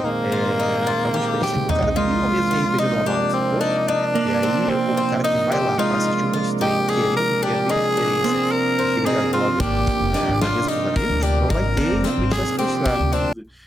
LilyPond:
<<
  \new Staff \with { instrumentName = "Tenor saxophone" } { \time 7/8 \key aes \lydian \tempo 4 = 110 bes2~ bes8 g'8 ees'8 | f'4. ees'8 d'8 c'8 ees'8 | d'4. c'4 ees'8 g'8 | f'4 r8 g'8 aes'8 bes'8 g'8 |
aes'4. bes'4 aes'8 f'8 | g'4. f'8 ees'8 bes'8 g'8 | bes'4 r8 aes'8 g'8 g'8 d'8 | }
  \new Staff \with { instrumentName = "Twelve-string acoustic guitar" } { \time 7/8 \key aes \lydian r8 f'8 ees'8 f'8 g'4 ees'8 | ees'4 f'8 ees'8 g'4 d'8 | ees'8 d'8 c'4 c'8 ees'8 c'8 | ees'4 f'8 ees'8 g'4 d'8 |
ees'8 d'8 c'4 c'8 ees'8 c'8 | d'4 ees'8 d'8 g'4 d'8 | ees'8 d'8 c'4 c'8 d'8 c'8 | }
  \new Staff \with { instrumentName = "Clean electric guitar" } { \time 7/8 \key aes \lydian r2. r8 | aes2.~ aes8~ | aes8 bes2. | aes2.~ aes8~ |
aes4 c'4. c'4 | bes4 d'2~ d'8~ | d'8 c'2. | }
  \new Staff \with { instrumentName = "Tonewheel organ" } { \clef bass \time 7/8 \key aes \lydian <bes, ees aes c'>2.~ <bes, ees aes c'>8 | <c f bes d'>2.~ <c f bes d'>8~ | <c f bes d'>2.~ <c f bes d'>8 | <c f bes d'>2.~ <c f bes d'>8~ |
<c f bes d'>2.~ <c f bes d'>8 | <c f bes d'>2.~ <c f bes d'>8~ | <c f bes d'>2.~ <c f bes d'>8 | }
  \new Staff \with { instrumentName = "Upright bass" } { \clef bass \time 7/8 \key aes \lydian r2. r8 | r2. r8 | r2. r8 | r2. r8 |
r2. r8 | aes,,8 r16 f,,16 r16 aes,,8 r4 d,8. | aes,,8 r16 f,,16 r16 aes,,8 r4 d,8. | }
  \new DrumStaff \with { instrumentName = "Drums" } \drummode { \time 7/8 r4. r4 sn16 tommh16 toml16 tomfh16 | r4. r4 r4 | r4. r4 r4 | r4. r4 r4 |
r4. r4 r4 | <hh bd>8 <hh bd>8 <hh sn>8 <hh sn>8 hh8 <hh bd>8 hh8 | <hh bd>8 <hh bd>8 <hh sn>8 <hh sn>8 hh8 <hh bd>8 hh8 | }
>>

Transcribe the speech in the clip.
é, é uma experiência que o cara não tem numa mesa de RPG normal, sacou? E aí o, o cara que vai lá para assistir uma stream querendo ter a mesma experiência do que ele já joga é, na mesa com os amigos, não vai ter e realmente vai se frustrar. Sem dúvida.